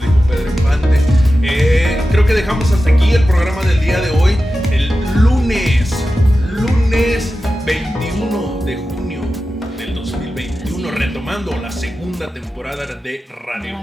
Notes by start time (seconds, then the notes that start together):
0.07 D#1 D#4, kick, djembe tone, shaker
0.22 shaker
0.32 A#4, low conga
0.47 G#4, high conga, djembe tone, low conga, shaker
0.58 finger snap, kick, shaker
0.72 djembe tone, shaker
0.83 C#2 D#4 F#4 A#4 C#5 D#5, djembe slap, high conga
0.98 D#5, shaker
1.08 C#4, kick, mid tom, djembe slap, high conga, djembe tone, djembe bass, shaker
1.24 shaker
1.34 A#1, djembe tone, high conga
1.48 djembe slap, shaker
1.59 finger snap, kick, mid tom, shaker
1.74 djembe tone, djembe bass, low conga, shaker
1.85 D#1 D#4 F#4 A#4 C#5 D#5, high conga
1.99 D#4, djembe slap, djembe tone, low conga, shaker
2.10 D#4, kick, shaker
2.25 shaker
2.35 djembe tone, low conga
2.50 D#4, mid tom, high conga, low conga, shaker
2.61 A#3, finger snap, kick, djembe tone, shaker
2.76 shaker
2.86 C#2 A#3 D#4 F#4 A#4 C#5 D#5, djembe slap, high conga, djembe bass
3.01 D#4, djembe tone, shaker
3.12 kick, low conga, shaker
3.27 djembe tone, shaker
3.37 D#4, djembe slap, high conga, low conga
3.52 shaker
3.63 finger snap, kick, djembe tone, shaker
3.77 D#5, high conga, shaker
3.88 G#1 D#4 F#4 A#4 C#5 D#5, mid tom, djembe tone
4.03 shaker
4.14 G#1 G#4, kick, shaker
4.28 djembe tone, shaker
4.39 D#5, low conga
4.53 C#5, high conga, djembe tone, low conga, shaker
4.64 finger snap, kick, shaker
4.80 shaker
4.90 F#1 D#4 F#4 G#4 B4 D#5, djembe slap, djembe tone, high conga
5.05 G#5, shaker
5.15 F#4, kick, mid tom, djembe slap, djembe tone, high conga, djembe bass, shaker
5.30 shaker
5.40 D#1, high conga
5.55 djembe slap, djembe tone, shaker
5.66 finger snap, kick, mid tom, shaker
5.80 djembe tone, djembe bass, low conga, shaker
5.92 G#1 D#4 F#4 G#4 B4 D#5, high conga
6.06 G#4, djembe slap, low conga, shaker
6.17 G#4, kick, djembe tone, shaker
6.32 shaker
6.43 djembe tone, low conga
6.57 G#4, mid tom, high conga, low conga, shaker
6.68 D#4, finger snap, kick, shaker
6.83 djembe tone, shaker
6.93 F#1 D#4 F#4 G#4 B4 D#5, finger snap, djembe slap, high conga, djembe bass
7.08 G#4, djembe tone, shaker
7.19 low conga, shaker
7.33 shaker
7.43 G#5, djembe slap, high conga, djembe tone, low conga
7.60 shaker
7.69 finger snap, djembe tone, shaker
7.85 F#5, high conga, shaker
7.95 D#4 F#4 G#4 B4 D#5, mid tom
8.10 djembe tone, shaker
8.21 C#4 F4 F#4 A#4 C#5, djembe tone
8.46 low conga
8.60 high conga, djembe tone, low conga
8.86 djembe tone
8.97 djembe slap, high conga
9.22 djembe slap, high conga, djembe tone, djembe bass
9.47 djembe tone, high conga
9.62 djembe slap
9.87 djembe tone, low conga, djembe bass
9.99 high conga
10.13 djembe slap, djembe tone, low conga
10.49 djembe tone, low conga
10.64 high conga, low conga
10.75 djembe tone
10.99 djembe slap, high conga, djembe bass
11.15 djembe tone
11.26 low conga
11.40 djembe tone
11.50 djembe slap, high conga, low conga
11.76 djembe tone
11.91 high conga
12.02 djembe tone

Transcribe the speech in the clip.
dijo Pedro Infante. Eh, creo que dejamos hasta aquí el programa del día de hoy, el lunes, lunes 21 de junio del 2021, Así es. retomando la segunda temporada de Radio.